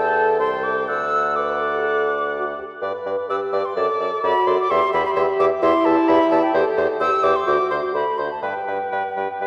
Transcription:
0.00 0.41 E2 medium
0.00 0.39 A4 medium
0.00 0.86 A4 loud
0.00 0.39 G5 medium
0.00 0.39 A5 loud
0.40 0.87 C2 medium
0.40 0.87 A4 medium
0.40 0.89 G5 medium
0.40 0.65 C6 loud
0.63 0.87 D6 loud
0.88 2.54 D2 medium
0.88 1.31 A4 medium
0.88 1.23 A4 medium
0.88 1.36 F#5 medium
0.88 1.37 E6 loud
1.36 2.55 A4 medium
1.36 1.63 B4 medium
1.36 2.55 F#5 medium
1.36 2.57 D6 medium
1.62 1.73 A4 medium
1.74 1.88 G4 medium
1.86 2.20 A4 medium
2.34 2.45 F#4 medium
2.58 2.64 G4 medium
2.71 2.76 A4 medium
2.81 2.92 G2 medium
2.81 2.92 B4 medium
2.81 3.31 B4 medium
2.81 2.92 D5 medium
3.05 3.16 G2 medium
3.05 3.16 B4 medium
3.05 3.16 D5 soft
3.29 3.40 G2 medium
3.29 3.76 G4 medium
3.29 3.40 B4 medium
3.29 3.40 D5 medium
3.29 3.36 E6 loud
3.52 3.63 G2 medium
3.52 3.63 B4 medium
3.52 3.63 D5 medium
3.52 3.67 D6 medium
3.66 3.77 C6 medium
3.76 3.87 F#2 medium
3.76 4.23 A4 medium
3.76 3.87 A4 medium
3.76 3.87 D5 medium
3.76 4.23 D6 loud
4.00 4.11 F#2 medium
4.00 4.11 A4 medium
4.00 4.11 D5 medium
4.23 4.34 F#2 medium
4.23 4.69 F#4 loud
4.23 4.34 A4 medium
4.23 4.34 D5 medium
4.23 4.48 B5 loud
4.47 4.57 F#2 medium
4.47 4.57 A4 medium
4.47 4.57 D5 medium
4.47 4.59 C6 medium
4.60 4.72 D6 loud
4.70 4.81 E2 medium
4.70 4.80 G4 medium
4.70 5.64 G4 medium
4.70 4.80 E5 medium
4.70 4.93 C6 loud
4.93 5.04 E2 medium
4.93 5.04 G4 medium
4.93 5.04 E5 medium
4.93 5.05 B5 loud
5.06 5.11 B5 loud
5.16 5.27 E2 medium
5.16 5.27 G4 medium
5.16 5.27 E5 medium
5.16 5.22 C6 loud
5.39 5.50 E2 loud
5.39 5.50 G4 medium
5.39 5.50 E5 medium
5.39 5.46 D6 loud
5.62 5.73 E2 loud
5.62 6.54 E4 loud
5.62 5.73 G4 medium
5.62 5.73 E5 medium
5.62 5.87 C6 loud
5.85 5.96 E2 medium
5.85 5.96 G4 medium
5.85 5.96 E5 medium
5.85 6.10 A5 loud
6.08 6.19 E2 loud
6.08 6.19 G4 medium
6.08 6.18 E5 medium
6.08 6.31 B5 loud
6.31 6.42 E2 medium
6.31 6.42 G4 medium
6.31 6.42 E5 medium
6.31 6.42 A5 loud
6.43 6.54 G5 loud
6.54 6.64 E2 loud
6.54 6.65 G4 medium
6.54 7.02 A4 medium
6.54 6.65 C5 medium
6.77 6.88 E2 loud
6.77 6.88 G4 medium
6.77 6.88 C5 medium
7.00 7.11 E2 medium
7.00 7.46 G4 loud
7.00 7.12 G4 medium
7.00 7.11 C5 medium
7.00 7.25 E6 loud
7.23 7.34 E2 loud
7.23 7.35 G4 medium
7.23 7.34 C5 medium
7.23 7.37 D6 loud
7.36 7.49 C6 loud
7.47 7.57 D2 medium
7.47 7.96 F#4 medium
7.47 7.58 F#4 medium
7.47 7.58 C5 medium
7.47 7.70 D6 loud
7.70 7.81 D2 medium
7.70 7.81 F#4 medium
7.70 7.81 C5 medium
7.70 7.76 C6 medium
7.94 8.05 D2 medium
7.94 8.05 F#4 medium
7.94 8.29 A4 medium
7.94 8.05 C5 medium
7.94 8.19 B5 loud
8.18 8.29 D2 medium
8.18 8.29 F#4 medium
8.18 8.30 C5 medium
8.18 8.31 C6 medium
8.31 8.43 A5 medium
8.42 8.54 G2 medium
8.42 8.54 G4 medium
8.42 8.54 B4 medium
8.42 9.46 B4 medium
8.42 9.46 G5 medium
8.67 8.79 G2 medium
8.67 8.79 G4 soft
8.67 8.79 B4 soft
8.92 9.03 G2 medium
8.92 9.03 G4 medium
8.92 9.03 B4 medium
9.17 9.28 G2 medium
9.17 9.28 G4 soft
9.17 9.28 B4 soft
9.41 9.46 G2 medium
9.41 9.46 G4 medium
9.41 9.46 B4 medium

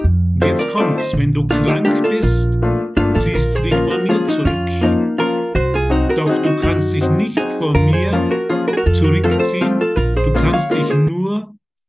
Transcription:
0.04 0.51 F2 medium
0.41 0.59 A3 medium
0.41 0.59 C4 medium
0.41 0.59 D#4 medium
0.41 0.59 F4 medium
0.41 0.59 A4 medium
0.41 0.60 C5 medium
0.59 0.76 A#4 medium
0.59 0.76 D5 medium
0.78 0.96 A3 medium
0.78 0.97 C4 medium
0.78 0.97 D#4 medium
0.78 0.97 F4 medium
0.78 0.94 A4 medium
0.78 0.96 D5 medium
0.98 1.13 C5 medium
0.98 1.15 D#5 medium
1.13 1.61 A#1 medium
1.51 1.68 A3 medium
1.51 1.68 A#3 medium
1.51 1.68 D4 medium
1.51 1.67 F4 medium
1.51 1.68 F4 medium
1.68 1.85 D#4 medium
1.68 1.84 G4 medium
1.85 2.05 A3 medium
1.85 2.05 A#3 medium
1.85 2.03 D4 medium
1.85 2.06 D4 medium
1.85 2.06 F4 medium
1.85 2.04 G4 loud
2.04 2.22 F4 medium
2.04 2.22 A4 medium
2.22 2.71 A#1 medium
2.22 2.93 F4 medium
2.22 2.97 A#4 medium
2.62 2.80 A3 medium
2.62 2.79 A#3 medium
2.62 2.80 D4 medium
2.62 2.80 F4 medium
2.97 3.14 G1 medium
2.97 3.16 A3 medium
2.97 3.17 A#3 medium
2.97 3.14 D4 medium
2.97 3.17 D4 medium
2.97 3.14 F4 medium
2.97 3.16 F4 medium
3.15 3.32 A1 medium
3.15 3.32 F4 medium
3.15 3.35 A4 medium
3.34 3.83 A#1 medium
3.34 3.51 F4 medium
3.34 3.56 A#4 medium
3.55 3.71 G#4 medium
3.55 3.72 C5 medium
3.71 3.90 F3 medium
3.71 3.90 A#3 medium
3.71 3.91 C#4 medium
3.71 3.89 F4 medium
3.71 3.91 F4 medium
3.71 3.90 A#4 medium
3.90 4.07 F#4 medium
3.90 4.11 A#4 medium
4.09 4.27 F3 medium
4.09 4.27 A#3 medium
4.09 4.27 C#4 medium
4.09 4.27 F4 medium
4.09 4.26 F4 medium
4.09 4.29 G#4 medium
4.29 4.45 D#4 medium
4.29 4.47 F#4 medium
4.45 4.92 F2 medium
4.45 4.79 C#4 medium
4.45 4.84 F4 loud
4.81 5.00 F3 medium
4.81 5.15 A#3 medium
4.81 5.01 A#3 medium
4.81 5.01 C#4 medium
4.81 5.20 D#4 medium
4.81 5.01 F4 medium
5.18 5.36 F3 medium
5.18 5.36 A#3 medium
5.18 5.37 C#4 medium
5.18 5.52 F4 medium
5.18 5.37 F4 medium
5.18 5.55 A#4 loud
5.55 6.02 C2 medium
5.55 5.72 F#4 medium
5.55 5.74 C5 medium
5.74 5.90 F4 medium
5.74 5.92 G#4 medium
5.90 6.09 F#3 medium
5.90 6.09 C4 medium
5.90 6.09 D#4 medium
5.90 6.08 D#4 medium
5.90 6.09 F#4 medium
5.90 6.08 F#4 medium
6.09 6.26 F#4 medium
6.09 6.27 A#4 medium
6.26 6.46 F#3 medium
6.26 6.47 C4 medium
6.26 6.43 D#4 medium
6.26 6.47 D#4 medium
6.26 6.47 F#4 medium
6.26 6.46 G#4 medium
6.44 6.61 D#4 medium
6.44 6.62 F#4 medium
6.62 7.12 F#2 medium
6.62 6.98 D#4 medium
6.62 6.98 F#4 medium
7.01 7.20 F#3 medium
7.01 7.20 C4 medium
7.01 7.20 D#4 medium
7.01 7.20 F#4 medium
7.37 7.57 F#3 medium
7.37 7.57 C4 soft
7.37 7.73 D#4 medium
7.37 7.58 D#4 medium
7.37 7.57 F#4 medium
7.37 7.75 G#4 medium
7.75 8.24 F2 medium
7.75 7.93 F4 medium
7.75 7.93 A#4 medium
7.93 8.12 G#4 soft
7.93 8.12 C5 medium
8.12 8.32 F3 medium
8.12 8.32 A#3 medium
8.12 8.32 C#4 medium
8.12 8.30 F4 medium
8.12 8.32 F4 medium
8.12 8.30 A#4 medium
8.31 8.48 F#4 medium
8.31 8.49 A#4 medium
8.49 8.69 F3 medium
8.49 8.68 A#3 soft
8.49 8.69 C#4 medium
8.49 8.68 F4 medium
8.49 8.67 F4 medium
8.49 8.67 G#4 medium
8.68 8.73 F#4 medium
8.68 8.73 A#4 medium
8.73 8.77 G#4 medium
8.77 8.86 F#4 medium
8.77 8.87 A#4 medium
8.86 9.34 F2 medium
8.86 9.04 F4 medium
8.86 9.04 A4 medium
9.04 9.22 F#4 medium
9.04 9.24 A#4 medium
9.24 9.43 F3 medium
9.24 9.43 A3 medium
9.24 9.43 C4 medium
9.24 9.43 F4 medium
9.24 9.31 A4 medium
9.24 9.31 C5 medium
9.31 9.38 A#4 medium
9.40 9.61 A4 medium
9.40 9.60 C5 medium
9.61 9.79 F3 medium
9.61 9.80 A3 medium
9.61 9.79 C4 medium
9.61 9.80 C4 medium
9.61 9.78 F4 medium
9.61 9.80 F4 medium
9.81 9.96 F4 medium
9.81 9.96 A4 medium
9.96 10.45 A#1 medium
9.96 10.14 F4 medium
9.96 10.16 A#4 loud
10.17 10.33 G#4 medium
10.17 10.37 C5 medium
10.34 10.53 G#3 medium
10.34 10.53 A#3 medium
10.34 10.53 C#4 medium
10.34 10.53 F4 medium
10.34 10.52 F4 medium
10.34 10.53 A#4 medium
10.53 10.70 C#5 medium
10.53 10.72 F5 medium
10.70 10.89 G#3 medium
10.70 10.89 A#3 medium
10.70 10.89 C#4 medium
10.70 10.88 F4 medium
10.70 10.89 F4 medium
10.70 10.91 A#4 medium
10.90 11.07 G#4 medium
10.90 11.09 C5 medium

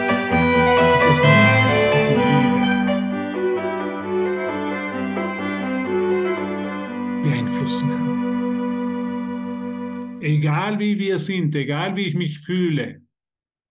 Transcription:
0.00 0.31 G4 medium
0.08 0.17 G2 medium
0.08 0.17 B3 medium
0.08 0.16 D5 loud
0.31 0.39 E2 loud
0.31 0.40 B3 medium
0.31 1.24 B4 loud
0.31 0.65 G5 loud
0.54 0.62 E2 medium
0.54 0.62 B3 medium
0.66 0.71 F#5 loud
0.77 0.85 E2 loud
0.77 0.86 B3 medium
0.77 0.85 E5 loud
0.99 1.08 E2 medium
0.99 1.07 B3 medium
0.99 1.08 D5 loud
1.22 1.69 A2 loud
1.22 1.69 C4 medium
1.22 1.67 C5 loud
1.22 1.45 E5 loud
1.45 1.53 G5 loud
1.67 2.14 D2 medium
1.67 2.16 A3 medium
1.67 2.14 D5 loud
1.67 1.76 F#5 loud
1.91 1.99 A5 loud
2.14 2.88 G2 medium
2.14 2.90 B3 medium
2.14 2.58 B4 medium
2.14 2.62 G5 loud
2.63 2.71 G5 medium
2.87 2.95 D5 medium
3.10 3.51 G2 soft
3.10 3.35 D4 medium
3.10 3.36 G4 soft
3.10 3.36 D5 soft
3.34 3.58 F#4 medium
3.34 3.58 B4 soft
3.34 3.59 G5 soft
3.56 3.97 G2 soft
3.56 3.81 E4 soft
3.56 3.81 G4 soft
3.56 3.82 D5 soft
3.80 4.02 D4 soft
3.80 4.03 B4 soft
3.80 4.03 G5 soft
4.02 4.42 G2 soft
4.02 4.36 F#4 medium
4.02 4.27 A4 soft
4.02 4.27 D5 soft
4.25 4.50 C5 soft
4.25 4.50 F#5 soft
4.38 4.50 E4 medium
4.48 4.88 G2 soft
4.48 4.93 D4 medium
4.48 4.72 A4 soft
4.48 4.72 D5 soft
4.70 4.93 C5 soft
4.70 4.93 F#5 soft
4.93 5.33 G2 soft
4.93 5.02 C4 medium
4.93 5.18 G4 soft
4.93 5.18 E5 soft
5.16 5.24 E4 medium
5.16 5.40 C5 soft
5.16 5.40 G5 soft
5.38 5.81 G2 medium
5.38 5.62 D4 medium
5.38 5.64 G4 soft
5.38 5.63 E5 soft
5.62 5.87 C4 medium
5.62 5.86 C5 soft
5.62 5.85 G5 soft
5.85 6.31 G2 soft
5.85 6.26 F#4 medium
5.85 6.13 A4 soft
5.85 6.11 D5 soft
6.10 6.39 C5 soft
6.10 6.38 F#5 soft
6.25 6.39 E4 medium
6.36 6.86 G2 soft
6.36 6.92 D4 soft
6.36 6.66 A4 soft
6.36 6.65 D5 soft
6.63 6.92 C5 soft
6.63 6.92 F#5 soft
6.92 9.93 G2 soft
6.92 9.93 B3 soft
6.92 9.93 B4 soft
6.92 9.93 D5 soft

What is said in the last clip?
und dass nichts diese Liebe beeinflussen kann. Egal wie wir sind, egal wie ich mich fühle,